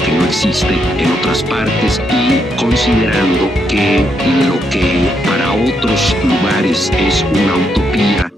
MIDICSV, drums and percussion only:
0, 0, Header, 1, 2, 480
1, 0, Start_track
1, 0, Tempo, 420168
1, 2155, Time_signature, 5, 2, 24, 8
1, 9395, End_track
2, 0, Start_track
2, 0, Title_t, "Drums"
2, 228, Note_on_c, 9, 51, 106
2, 237, Note_on_c, 9, 38, 113
2, 342, Note_off_c, 9, 51, 0
2, 352, Note_off_c, 9, 38, 0
2, 477, Note_on_c, 9, 51, 73
2, 591, Note_off_c, 9, 51, 0
2, 711, Note_on_c, 9, 51, 102
2, 715, Note_on_c, 9, 36, 106
2, 826, Note_off_c, 9, 51, 0
2, 829, Note_off_c, 9, 36, 0
2, 952, Note_on_c, 9, 51, 76
2, 954, Note_on_c, 9, 36, 79
2, 1066, Note_off_c, 9, 51, 0
2, 1068, Note_off_c, 9, 36, 0
2, 1188, Note_on_c, 9, 51, 100
2, 1198, Note_on_c, 9, 38, 105
2, 1303, Note_off_c, 9, 51, 0
2, 1312, Note_off_c, 9, 38, 0
2, 1432, Note_on_c, 9, 51, 75
2, 1546, Note_off_c, 9, 51, 0
2, 1667, Note_on_c, 9, 51, 101
2, 1781, Note_off_c, 9, 51, 0
2, 1899, Note_on_c, 9, 51, 76
2, 2013, Note_off_c, 9, 51, 0
2, 2143, Note_on_c, 9, 51, 102
2, 2149, Note_on_c, 9, 36, 108
2, 2258, Note_off_c, 9, 51, 0
2, 2263, Note_off_c, 9, 36, 0
2, 2386, Note_on_c, 9, 51, 74
2, 2395, Note_on_c, 9, 38, 37
2, 2500, Note_off_c, 9, 51, 0
2, 2509, Note_off_c, 9, 38, 0
2, 2618, Note_on_c, 9, 51, 101
2, 2627, Note_on_c, 9, 38, 116
2, 2733, Note_off_c, 9, 51, 0
2, 2742, Note_off_c, 9, 38, 0
2, 2863, Note_on_c, 9, 51, 71
2, 2977, Note_off_c, 9, 51, 0
2, 3094, Note_on_c, 9, 51, 97
2, 3104, Note_on_c, 9, 36, 111
2, 3208, Note_off_c, 9, 51, 0
2, 3218, Note_off_c, 9, 36, 0
2, 3337, Note_on_c, 9, 51, 66
2, 3343, Note_on_c, 9, 36, 78
2, 3451, Note_off_c, 9, 51, 0
2, 3457, Note_off_c, 9, 36, 0
2, 3573, Note_on_c, 9, 51, 100
2, 3582, Note_on_c, 9, 38, 119
2, 3687, Note_off_c, 9, 51, 0
2, 3696, Note_off_c, 9, 38, 0
2, 3818, Note_on_c, 9, 51, 78
2, 3932, Note_off_c, 9, 51, 0
2, 4064, Note_on_c, 9, 36, 108
2, 4066, Note_on_c, 9, 51, 97
2, 4178, Note_off_c, 9, 36, 0
2, 4180, Note_off_c, 9, 51, 0
2, 4309, Note_on_c, 9, 51, 83
2, 4318, Note_on_c, 9, 38, 36
2, 4423, Note_off_c, 9, 51, 0
2, 4432, Note_off_c, 9, 38, 0
2, 4545, Note_on_c, 9, 51, 108
2, 4546, Note_on_c, 9, 36, 111
2, 4659, Note_off_c, 9, 51, 0
2, 4660, Note_off_c, 9, 36, 0
2, 4797, Note_on_c, 9, 51, 79
2, 4911, Note_off_c, 9, 51, 0
2, 5034, Note_on_c, 9, 51, 114
2, 5043, Note_on_c, 9, 38, 117
2, 5148, Note_off_c, 9, 51, 0
2, 5157, Note_off_c, 9, 38, 0
2, 5272, Note_on_c, 9, 51, 74
2, 5281, Note_on_c, 9, 38, 34
2, 5386, Note_off_c, 9, 51, 0
2, 5395, Note_off_c, 9, 38, 0
2, 5508, Note_on_c, 9, 36, 104
2, 5509, Note_on_c, 9, 51, 105
2, 5622, Note_off_c, 9, 36, 0
2, 5623, Note_off_c, 9, 51, 0
2, 5748, Note_on_c, 9, 36, 77
2, 5751, Note_on_c, 9, 51, 70
2, 5862, Note_off_c, 9, 36, 0
2, 5865, Note_off_c, 9, 51, 0
2, 5987, Note_on_c, 9, 51, 99
2, 5996, Note_on_c, 9, 38, 104
2, 6101, Note_off_c, 9, 51, 0
2, 6110, Note_off_c, 9, 38, 0
2, 6227, Note_on_c, 9, 51, 74
2, 6341, Note_off_c, 9, 51, 0
2, 6468, Note_on_c, 9, 51, 97
2, 6582, Note_off_c, 9, 51, 0
2, 6711, Note_on_c, 9, 51, 70
2, 6825, Note_off_c, 9, 51, 0
2, 6943, Note_on_c, 9, 49, 100
2, 6949, Note_on_c, 9, 36, 113
2, 7057, Note_off_c, 9, 49, 0
2, 7064, Note_off_c, 9, 36, 0
2, 7185, Note_on_c, 9, 51, 71
2, 7300, Note_off_c, 9, 51, 0
2, 7428, Note_on_c, 9, 51, 103
2, 7437, Note_on_c, 9, 38, 122
2, 7542, Note_off_c, 9, 51, 0
2, 7551, Note_off_c, 9, 38, 0
2, 7671, Note_on_c, 9, 51, 69
2, 7680, Note_on_c, 9, 38, 31
2, 7785, Note_off_c, 9, 51, 0
2, 7795, Note_off_c, 9, 38, 0
2, 7906, Note_on_c, 9, 51, 102
2, 7909, Note_on_c, 9, 36, 112
2, 8020, Note_off_c, 9, 51, 0
2, 8023, Note_off_c, 9, 36, 0
2, 8151, Note_on_c, 9, 36, 81
2, 8151, Note_on_c, 9, 51, 73
2, 8265, Note_off_c, 9, 36, 0
2, 8265, Note_off_c, 9, 51, 0
2, 8384, Note_on_c, 9, 51, 103
2, 8393, Note_on_c, 9, 38, 115
2, 8498, Note_off_c, 9, 51, 0
2, 8507, Note_off_c, 9, 38, 0
2, 8630, Note_on_c, 9, 51, 82
2, 8745, Note_off_c, 9, 51, 0
2, 8873, Note_on_c, 9, 36, 115
2, 8874, Note_on_c, 9, 51, 107
2, 8987, Note_off_c, 9, 36, 0
2, 8988, Note_off_c, 9, 51, 0
2, 9106, Note_on_c, 9, 51, 81
2, 9220, Note_off_c, 9, 51, 0
2, 9344, Note_on_c, 9, 51, 113
2, 9352, Note_on_c, 9, 36, 114
2, 9395, Note_off_c, 9, 36, 0
2, 9395, Note_off_c, 9, 51, 0
2, 9395, End_track
0, 0, End_of_file